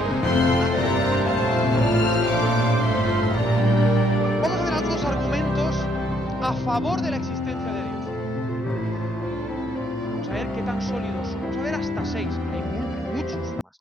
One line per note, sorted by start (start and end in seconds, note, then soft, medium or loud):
0.00 0.23 G1 medium
0.00 0.27 C2 medium
0.00 0.24 G2 medium
0.00 0.11 C3 medium
0.00 0.26 G#3 medium
0.00 0.24 A#3 medium
0.00 0.23 D#4 medium
0.00 0.27 G#4 medium
0.00 0.24 A#4 medium
0.00 0.27 C5 medium
0.00 0.73 C5 medium
0.00 1.50 C5 medium
0.00 0.27 G#5 medium
0.00 0.27 C6 medium
0.11 0.24 C3 medium
0.21 0.74 F1 medium
0.21 0.73 F2 medium
0.21 0.75 F2 medium
0.21 0.98 F2 loud
0.21 3.30 A3 medium
0.21 0.49 A3 medium
0.21 0.71 C4 loud
0.21 0.75 F4 medium
0.21 0.75 A4 medium
0.21 0.53 C5 medium
0.21 0.72 C6 loud
0.25 0.73 F5 loud
0.35 0.57 C3 medium
0.48 0.70 A3 medium
0.48 0.75 A3 medium
0.48 0.79 A4 medium
0.60 0.82 F4 medium
0.73 1.26 G1 medium
0.73 1.26 G2 medium
0.73 1.78 G3 medium
0.73 1.27 A#3 medium
0.73 1.01 E4 medium
0.73 1.26 G4 medium
0.73 0.95 C5 medium
0.73 1.24 C5 medium
0.73 1.27 D5 loud
0.73 1.27 A#5 loud
0.77 1.04 D5 medium
0.84 1.07 A4 medium
1.00 1.27 D4 medium
1.00 1.30 C5 medium
1.00 1.21 F5 medium
1.12 1.33 C6 medium
1.25 1.77 A#1 medium
1.25 1.77 A#2 medium
1.25 1.78 A3 medium
1.25 1.77 C4 medium
1.25 1.52 F4 medium
1.25 1.76 C5 medium
1.25 1.78 C5 medium
1.25 1.47 F5 medium
1.25 1.61 F5 medium
1.25 1.76 A5 loud
1.40 1.60 C5 medium
1.52 1.78 E4 medium
1.52 1.73 F4 medium
1.63 1.77 C3 medium
1.75 2.27 A1 medium
1.75 2.29 A1 medium
1.75 2.30 A2 medium
1.75 2.80 C4 medium
1.75 2.29 F4 loud
1.75 2.80 C5 medium
1.75 2.29 A5 loud
1.75 2.29 F6 loud
1.79 2.29 F3 medium
1.79 2.04 F4 medium
1.79 3.31 C5 medium
1.79 2.07 D5 medium
1.88 2.10 A2 medium
2.02 2.23 A3 medium
2.02 2.30 G4 medium
2.02 2.84 C5 medium
2.15 2.37 F4 medium
2.28 2.81 A#1 medium
2.28 2.81 A#2 medium
2.28 2.56 F3 medium
2.28 2.81 D4 loud
2.28 2.81 A4 medium
2.28 2.51 C5 medium
2.28 2.81 F5 medium
2.28 2.81 D6 loud
2.43 2.64 A4 medium
2.57 2.82 G3 medium
2.57 2.78 F5 medium
2.70 2.90 C6 medium
2.80 3.33 G1 medium
2.80 3.33 G2 medium
2.80 3.34 A3 medium
2.80 3.34 C4 medium
2.80 3.35 F4 medium
2.80 3.33 A4 medium
2.80 3.33 C5 medium
2.80 3.36 E5 medium
2.80 3.02 F5 medium
2.80 3.34 F5 medium
2.80 3.33 C6 medium
2.94 3.15 C5 medium
3.05 3.27 F4 medium
3.19 3.33 A2 medium
3.31 4.39 A#1 medium
3.31 4.40 A#1 medium
3.31 3.60 D5 medium
3.31 3.60 A#5 loud
3.35 4.40 A#2 medium
3.35 4.40 G3 medium
3.35 4.42 G3 medium
3.35 3.61 A#3 medium
3.35 4.40 D4 medium
3.35 4.40 A#4 medium
3.35 4.44 D5 medium
3.35 5.02 D5 medium
3.46 3.68 A#2 medium
3.57 3.80 G3 medium
3.57 4.15 G3 medium
3.57 4.14 G5 medium
3.62 4.16 A#4 medium
3.71 3.94 D4 medium
3.82 4.07 D5 medium
3.97 4.21 G4 medium
4.11 4.36 D5 medium
4.11 4.22 F5 medium
4.16 5.06 F3 medium
4.16 5.05 A4 medium
4.24 4.31 G5 medium
4.24 4.41 D6 medium
4.30 4.38 F5 medium
4.37 5.01 B1 medium
4.37 4.46 G5 medium
4.43 5.05 B1 medium
4.43 5.05 B2 medium
4.43 5.04 G#3 medium
4.43 5.04 B3 medium
4.43 5.03 D4 medium
4.43 5.05 F4 medium
4.43 5.04 G#4 medium
4.43 4.75 B4 medium
4.48 4.56 F5 medium
4.55 4.82 B2 soft
4.55 4.64 G5 medium
4.64 4.73 F5 medium
4.71 4.97 G#3 medium
4.71 5.05 D5 medium
4.71 4.80 G5 medium
4.81 5.05 F5 medium
4.88 5.04 F4 medium
5.02 6.83 C2 medium
5.02 6.67 C3 medium
5.02 6.67 G3 medium
5.02 6.54 G3 medium
5.02 6.67 C4 medium
5.02 6.26 G4 medium
5.02 5.60 G4 medium
5.02 6.54 C5 medium
5.02 6.26 E5 medium
5.06 6.68 C2 medium
5.06 6.25 E3 medium
5.06 6.55 C5 medium
5.13 5.42 G2 soft
5.13 5.20 C3 soft
5.30 5.37 C3 soft
5.30 5.59 G3 soft
5.38 5.45 C3 soft
5.46 5.53 C3 soft
5.46 5.74 G4 soft
5.54 5.60 C3 soft
5.61 5.67 C3 soft
5.61 5.89 C5 soft
5.66 5.76 C3 soft
5.66 5.94 G4 medium
5.80 6.05 G4 soft
5.85 5.91 C3 soft
5.93 5.99 C3 soft
5.93 6.25 A4 medium
5.93 6.19 G5 soft
6.00 6.07 C3 medium
6.08 6.15 C3 medium
6.12 6.36 C6 soft
6.17 6.23 C3 medium
6.25 6.31 C3 medium
6.25 6.57 A#4 medium
6.25 6.51 G5 soft
6.33 6.39 C3 medium
6.40 6.47 C3 medium
6.40 6.66 C5 soft
6.48 6.56 C3 medium
6.57 6.64 C3 medium
6.57 6.82 G4 soft
6.57 6.88 C5 medium
6.65 6.71 C3 medium
6.72 6.88 G2 soft
6.72 6.79 C3 medium
6.80 6.87 C3 medium
6.86 7.44 F2 medium
6.86 7.43 F2 medium
6.86 7.15 A3 soft
6.86 8.01 C4 medium
6.86 7.43 C5 soft
6.86 8.61 A5 medium
7.16 7.46 C3 soft
7.16 7.46 F3 soft
7.45 8.06 D2 soft
7.45 7.74 F3 soft
7.45 7.76 A3 soft
7.45 7.74 F4 soft
7.45 7.73 C5 soft
7.45 8.08 D5 soft
7.75 8.06 G3 medium
7.75 8.24 A3 soft
7.75 8.05 A3 medium
8.06 8.63 A#1 medium
8.06 9.18 F3 soft
8.06 9.18 A3 medium
8.06 8.33 F4 soft
8.06 8.51 A4 medium
8.06 8.63 C5 medium
8.06 8.33 C5 soft
8.35 8.64 C3 soft
8.49 8.65 F4 medium
8.63 9.20 A1 medium
8.63 9.74 A1 medium
8.63 8.79 G4 medium
8.63 9.19 C5 soft
8.63 9.74 A5 medium
8.77 8.93 E4 medium
8.92 9.38 A2 soft
8.92 9.49 F4 medium
9.19 9.76 C2 medium
9.19 10.31 A3 soft
9.19 9.49 D4 medium
9.19 9.46 F4 soft
9.19 9.75 A4 soft
9.19 9.47 C5 soft
9.48 10.32 C4 soft
9.48 9.93 C4 soft
9.48 9.78 E4 medium
9.75 10.32 A#1 medium
9.75 10.01 F4 soft
9.75 10.20 F4 medium
9.75 10.01 C5 soft
9.75 10.32 D5 medium
9.75 11.42 F5 soft
10.03 10.32 A2 soft
10.18 10.33 D4 medium
10.31 11.38 C2 medium
10.31 10.87 C2 medium
10.31 11.97 G3 soft
10.31 10.60 A3 medium
10.31 11.41 C4 medium
10.31 10.60 C5 medium
10.58 11.04 G2 soft
10.58 10.88 G3 soft
10.58 10.88 A#4 medium
10.88 11.42 E2 soft
10.88 11.16 E3 soft
10.88 11.13 E4 soft
10.88 11.16 A4 medium
10.88 11.13 C5 soft
11.15 11.43 A3 soft
11.15 11.59 C4 soft
11.15 11.43 A#4 medium
11.41 11.97 D2 medium
11.41 11.98 G3 soft
11.41 12.00 E4 medium
11.41 11.67 E4 soft
11.41 11.68 C5 soft
11.41 11.98 C5 medium
11.41 11.69 G5 medium
11.69 11.98 G2 soft
11.69 11.98 A5 medium
11.97 12.51 E2 medium
11.97 12.53 E2 medium
11.97 12.52 G3 medium
11.97 12.25 D4 medium
11.97 12.53 C5 medium
11.97 12.51 G5 medium
12.23 12.70 E3 soft
12.23 12.82 C4 medium
12.52 13.08 D2 medium
12.52 12.80 A3 medium
12.52 12.81 A3 medium
12.52 12.77 G4 soft
12.52 12.78 C5 soft
12.52 13.08 D5 medium
12.52 13.08 F5 medium
12.79 13.09 G3 medium
12.79 13.08 A#3 medium
12.79 13.09 A#3 medium
12.79 13.24 C4 soft
13.05 13.35 A3 medium
13.05 13.61 C4 medium
13.05 13.31 G4 soft
13.05 13.43 G4 medium
13.05 13.31 C5 soft
13.05 13.61 E5 soft
13.10 13.61 F2 medium
13.10 13.61 C5 medium
13.33 13.60 E3 medium
13.33 13.61 A#3 medium